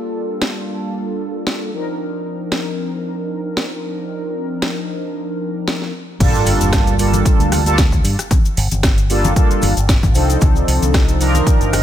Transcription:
Already playing: analog polysynth G3 A#3 D4 F4 A4
0.42 snare
1.47 snare
1.73 analog polysynth F3 C4 D4 D#4 A#4
2.52 snare
3.57 snare
4.62 snare
5.68 snare
5.82 snare
6.19 fingered electric bass G1, analog polysynth G3 A#3 D4 F4 A4, kick, closed hi-hat, crash, sub drop, high conga, shaker, maracas
6.34 maracas, shaker
6.46 fingered electric bass G1, open hi-hat, maracas
6.61 fingered electric bass G1, closed hi-hat, high conga, maracas, shaker
6.73 kick, cross-stick, snare, closed hi-hat, maracas, shaker
6.87 closed hi-hat, maracas, shaker
6.98 analog polysynth G3 A#3 D4 F4 A4, open hi-hat, maracas
7.13 closed hi-hat, high conga, maracas, shaker
7.25 kick, closed hi-hat, maracas, shaker
7.39 fingered electric bass D2, closed hi-hat, maracas, shaker
7.52 cross-stick, open hi-hat, high conga, maracas
7.66 analog polysynth G3 A#3 D4 F4 A4, closed hi-hat, shaker, maracas
7.78 kick, snare, closed hi-hat, maracas, shaker
7.92 kick, high conga, maracas, shaker
8.04 fingered electric bass G2, open hi-hat, maracas
8.19 cross-stick, closed hi-hat, shaker, maracas
8.31 kick, closed hi-hat, high conga, shaker, maracas
8.45 maracas, shaker
8.57 fingered electric bass G1, open hi-hat, maracas
8.71 fingered electric bass G1, closed hi-hat, high conga, shaker, maracas
8.83 kick, cross-stick, snare, closed hi-hat, shaker, maracas
8.98 closed hi-hat, maracas, shaker
9.10 analog polysynth G3 A#3 D4 F4 A4, open hi-hat, maracas
9.24 closed hi-hat, high conga, maracas, shaker
9.36 analog polysynth G3 A#3 D4 F4 A4, kick, closed hi-hat, maracas, shaker
9.51 muted fingered electric bass stroke, closed hi-hat, maracas, shaker
9.62 fingered electric bass G1, open hi-hat, high conga, maracas
9.77 fingered electric bass G1, closed hi-hat, maracas, shaker
9.89 kick, snare, closed hi-hat, maracas, shaker
10.03 kick, high conga, maracas, shaker
10.14 fingered electric bass C2, analog polysynth F3 C4 D4 D#4 A4, open hi-hat, maracas
10.30 closed hi-hat, shaker, maracas
10.41 fingered electric bass C2, kick, closed hi-hat, high conga, maracas, shaker
10.55 maracas, shaker
10.68 fingered electric bass C2, open hi-hat, maracas
10.82 fingered electric bass C2, closed hi-hat, high conga, maracas, shaker
10.94 kick, cross-stick, snare, closed hi-hat, maracas, shaker
11.08 closed hi-hat, maracas, shaker
11.20 analog polysynth F3 C4 D4 D#4 A#4, open hi-hat, maracas
11.34 closed hi-hat, high conga, shaker, maracas
11.47 kick, closed hi-hat, shaker, maracas
11.61 fingered electric bass G1, closed hi-hat, shaker, maracas
11.73 cross-stick, open hi-hat, high conga, maracas

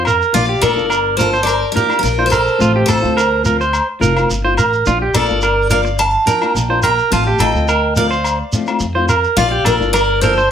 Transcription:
Already playing: upright bass F2
0.05 clean electric guitar A#4, low agogo, shekere
0.22 shekere
0.33 upright bass A#1, nylon-string guitar F3 A#3 D4 F4, clean electric guitar F4, steel-string acoustic guitar D5 F5, shekere
0.49 clean electric guitar G4
0.60 upright bass A#1, nylon-string guitar A#3 D4 F4, clean electric guitar A4, steel-string acoustic guitar A#4 D5, muted nylon-string guitar stroke, low agogo, shekere
0.76 upright bass G1, nylon-string guitar D4 F4, shekere
0.90 clean electric guitar A#4, low agogo, shekere
1.17 nylon-string guitar F3 A#3 D4 F4, steel-string acoustic guitar A4 C5, clean electric guitar A#4, shekere
1.33 clean electric guitar C5, shekere
1.43 steel-string acoustic guitar A#4 D5, low agogo
1.48 shekere
1.72 nylon-string guitar F3 A#3 D4 F4, steel-string acoustic guitar A#4
1.76 steel-string acoustic guitar G4, clean electric guitar A#4, shekere
1.89 nylon-string guitar A#3 D4 F4, low agogo, shekere
1.99 steel-string acoustic guitar F4 A#4
2.03 upright bass A#1, shekere
2.18 nylon-string guitar A#3 D4 F4, clean electric guitar C5
2.26 steel-string acoustic guitar C5
2.30 steel-string acoustic guitar A4, clean electric guitar A#4, low agogo, shekere
2.47 shekere
2.58 upright bass A1, nylon-string guitar F3 A3 C4 F4, clean electric guitar F4, shekere
2.76 clean electric guitar G4
2.86 upright bass A1, nylon-string guitar A3 C4 F4, steel-string acoustic guitar A4 C5, clean electric guitar A4, muted nylon-string guitar stroke, low agogo, shekere
3.01 upright bass D2, nylon-string guitar A3 C4 F4, shekere
3.17 clean electric guitar A#4, low agogo, shekere
3.43 nylon-string guitar F3 A3 C4 F4, clean electric guitar A#4, shekere
3.61 clean electric guitar C5, shekere
3.73 low agogo, shekere
3.99 upright bass F1, nylon-string guitar F3 A3 C4 F4, clean electric guitar A#4, shekere
4.15 nylon-string guitar C4 F4, low agogo, shekere
4.30 upright bass G1, shekere
4.44 nylon-string guitar A3 C4 F4, clean electric guitar C5
4.57 upright bass A1, clean electric guitar A#4, low agogo, shekere
4.73 shekere
4.86 upright bass A#1, nylon-string guitar F3 D4, clean electric guitar F4, muted nylon-string guitar stroke, shekere
5.02 clean electric guitar G4
5.14 upright bass A#1, nylon-string guitar F3 A#3 D4 F4, clean electric guitar A4, steel-string acoustic guitar A#4 D5, low agogo, shekere
5.28 upright bass G1, nylon-string guitar A#3 D4 F4, shekere
5.42 clean electric guitar A#4, low agogo, shekere
5.70 nylon-string guitar F3 A#3 D4 F4, clean electric guitar A#4, steel-string acoustic guitar D5 F5, shekere
5.85 muted clean electric guitar stroke, shekere
5.99 steel-string acoustic guitar F5 A5, low agogo, shekere
6.26 nylon-string guitar F3 D4 F4, clean electric guitar A#4, steel-string acoustic guitar G5 A#5, shekere
6.41 nylon-string guitar A#3 D4 F4, low agogo, shekere
6.55 upright bass A#1, shekere
6.69 nylon-string guitar A#3 D4 F4, clean electric guitar C5
6.83 clean electric guitar A#4, steel-string acoustic guitar G5 A#5, low agogo, shekere
6.99 shekere
7.10 upright bass A1, nylon-string guitar F3 A3 C4 F4, clean electric guitar F4, steel-string acoustic guitar F5 A5, shekere
7.27 clean electric guitar G4
7.38 upright bass A1, nylon-string guitar F3 A3 C4 F4, clean electric guitar A4, steel-string acoustic guitar D#5 G5, low agogo, shekere
7.54 upright bass D2, nylon-string guitar A3 C4 F4, shekere
7.68 clean electric guitar A#4, low agogo, shekere
7.96 nylon-string guitar F3 A3 C4 F4, clean electric guitar A#4, steel-string acoustic guitar D5 F5, shekere
8.11 clean electric guitar C5, shekere
8.24 low agogo, shekere
8.53 nylon-string guitar F3 A3 C4 F4, shekere
8.67 nylon-string guitar A3 C4 F4, low agogo, shekere
8.80 upright bass F2, shekere
8.95 nylon-string guitar A3 C4 F4, clean electric guitar C5
9.09 clean electric guitar A#4, low agogo, shekere
9.24 shekere
9.36 upright bass A#1, nylon-string guitar F3 A#3 D4 F4, clean electric guitar F4, steel-string acoustic guitar D5 F5, shekere
9.51 clean electric guitar G4
9.64 upright bass A#1, nylon-string guitar F3 A#3 D4 F4, clean electric guitar A4, steel-string acoustic guitar A#4 D5, low agogo, shekere
9.79 upright bass G1, nylon-string guitar A#3 D4 F4, shekere
9.93 steel-string acoustic guitar A#4 D5, clean electric guitar A#4, low agogo, shekere
10.21 nylon-string guitar F3 A#3 D4 F4, steel-string acoustic guitar A4 C5, clean electric guitar A#4, shekere
10.38 clean electric guitar C5, shekere

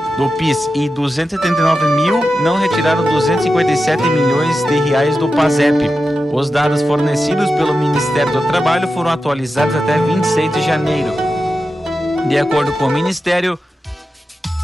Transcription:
Already playing: xiao A4, pipa A4, horsehead fiddle A4, dizi A5
1.36 dizi E6
1.41 horsehead fiddle D5, xiao D5, pipa D5
1.47 dizi D6
1.75 pipa D5, xiao D5, dizi D6
2.07 horsehead fiddle B4, xiao B4, pipa B4
2.11 dizi A5 B5
2.21 horsehead fiddle B4, pipa B4, xiao B4, dizi B5
2.70 guzheng A2, horsehead fiddle A4, pipa A4, xiao A4
2.75 dizi A5
2.83 xiao B4
2.92 xiao A4
2.99 xiao B4
3.06 pipa A4, xiao A4, dizi A5
3.16 xiao B4
3.22 xiao A4
3.37 pipa F#4, horsehead fiddle F#4, dizi F#5
3.42 xiao F#4
3.98 guzheng B2, horsehead fiddle B4, xiao D5, dizi B5
4.03 pipa B4, xiao B4
4.52 xiao B4
4.65 horsehead fiddle A4, pipa A4, xiao A4, dizi A5
5.15 pipa E4, xiao E4
5.32 pipa D4, xiao D4, horsehead fiddle D4, dizi D5
5.37 dizi E5
5.42 guzheng D3
5.46 pipa D4, xiao D4, horsehead fiddle D4, dizi D5
5.55 pipa D4
5.61 pipa D4
5.67 pipa D4
5.75 pipa D4
5.82 pipa D4
5.89 pipa D4
5.96 pipa D4
6.07 pipa D4
6.16 pipa D4
6.63 guzheng D3, pipa D4, horsehead fiddle D4
6.68 dizi D5
6.99 pipa E4, dizi E5
7.31 pipa F#4, horsehead fiddle F#4, dizi F#5
7.62 pipa A4, dizi A5
7.94 guzheng B2, pipa B4, horsehead fiddle B4, dizi B5
8.27 pipa A4, horsehead fiddle A4, dizi A5
8.59 pipa F#4, horsehead fiddle F#4, dizi F#5
9.56 guzheng A2, horsehead fiddle A4, pipa A4, dizi A5
9.90 guzheng E3
10.23 guzheng A3, pipa A4
10.53 guzheng F#3, pipa F#4, horsehead fiddle F#4, dizi F#5
10.85 pipa E4, dizi E5
11.17 pipa F#4, dizi F#5
11.22 horsehead fiddle F#4
11.84 pipa E4, xiao E4, dizi E5
11.88 horsehead fiddle E4
12.16 pipa F#4, dizi F#5
12.21 xiao F#4
12.50 xiao A4, pipa A4, horsehead fiddle A4, dizi A5
12.59 pipa A4, xiao B4
12.67 pipa A4, xiao A4
12.75 pipa A4
12.79 pipa A4
12.85 xiao B4, dizi B5
12.89 pipa A4, dizi A5
12.95 pipa A4, dizi B5
13.01 xiao B4
13.05 pipa A4

